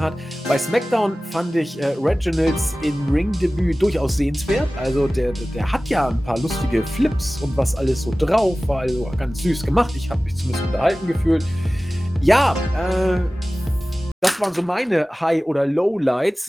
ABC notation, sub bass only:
X:1
M:4/4
L:1/16
Q:"Swing 16ths" 1/4=119
K:Cm
V:1 name="Sub bass" clef=bass
z16 | C,,4 z4 C,,8- | C,,3 G,,,12- G,,,- | G,,, z2 G,,,4- G,,, C,,3 C,,4- C,,- |
C,, z2 G,,,8- G,,, C,,4 | F,,4 z4 F,,8- | F,,3 C,,12- C,, |]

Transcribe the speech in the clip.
hat. Bei SmackDown fand ich äh, Reginalds in Ring-Debüt durchaus sehenswert. Also der, der hat ja ein paar lustige Flips und was alles so drauf, war also ganz süß gemacht. Ich habe mich zumindest unterhalten gefühlt. Ja, äh, das waren so meine High- oder Lowlights.